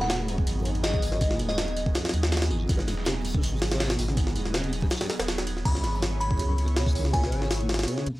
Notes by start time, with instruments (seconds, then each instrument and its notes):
Already playing: sub bass D#1, analog synth pad F#3 B3 D#4 G#4
0.01 synth bell F#5, snare
0.10 synth bell F#5, snare, ride, tambourine
0.28 ride, tambourine
0.38 kick
0.46 sub bass G#1, analog synth pad F#3 B3 D#4 G#4, ride, tambourine
0.65 ride, tambourine
0.75 ride
0.84 synth bell D#5, snare, open hi-hat, ride
0.94 kick
1.02 sub bass G#1, open hi-hat, tambourine
1.12 snare
1.21 analog synth pad F#3 B3 D#4 G#4, kick, ride, tambourine
1.31 snare
1.39 sub bass D#1, ride, tambourine
1.49 synth bell D#5, snare, closed hi-hat
1.58 snare, ride, tambourine
1.68 ride
1.76 ride, tambourine
1.86 kick
1.95 analog synth pad F#3 B3 D#4 G#4, snare, ride, tambourine
2.05 snare, ride
2.09 snare, ride, tambourine
2.13 sub bass D#2, ride
2.23 snare
2.32 snare, ride, tambourine
2.37 snare, ride
2.42 snare, ride
2.50 sub bass G#1, tambourine
2.69 sub bass G#1, analog synth pad F#3 B3 D#4 G#4, kick, ride, tambourine
2.79 snare
2.88 sub bass D#1, snare, ride, tambourine
2.97 snare
3.06 snare, ride, tambourine
3.25 ride, tambourine
3.34 kick
3.42 sub bass G#1, analog synth pad F#3 B3 D#4 G#4, ride, tambourine
3.62 snare, ride, tambourine
3.72 snare, ride
3.80 snare, open hi-hat, ride
3.90 snare, ride
3.99 sub bass G#1, open hi-hat, tambourine
4.08 snare
4.17 analog synth pad F#3 B3 D#4 G#4, kick, ride, tambourine
4.27 snare
4.36 sub bass D#1, ride, tambourine
4.45 snare, closed hi-hat
4.54 snare, ride, tambourine
4.64 ride
4.73 ride, tambourine
4.82 kick
4.90 analog synth pad F#3 B3 D#4 G#4, snare, ride, tambourine
5.01 snare, ride
5.10 snare, ride, tambourine
5.19 sub bass D#1, snare
5.28 snare, ride, tambourine
5.38 snare, ride
5.47 ride, tambourine
5.57 snare
5.65 sub bass C#2, analog synth pad B3 E4 G#4 C#5, synth bell B5, kick, crash, ride
5.75 snare
5.84 sub bass G#1, snare, ride
6.03 snare, ride
6.20 synth bell B5, ride
6.31 kick
6.39 sub bass C#2, analog synth pad B3 E4 G#4 C#5, ride
6.58 ride
6.68 ride
6.76 snare, ride
6.86 kick
6.95 sub bass C#2, open hi-hat
7.05 snare
7.13 analog synth pad B3 E4 G#4 C#5, synth bell G#5, kick, ride
7.24 snare
7.32 sub bass G#1, ride
7.42 snare
7.51 snare, ride
7.60 ride
7.69 snare, ride
7.74 snare, ride
7.79 snare, ride
7.83 analog synth pad B3 E4 G#4 C#5, snare, ride
7.88 ride
7.98 snare
8.06 sub bass G#1, ride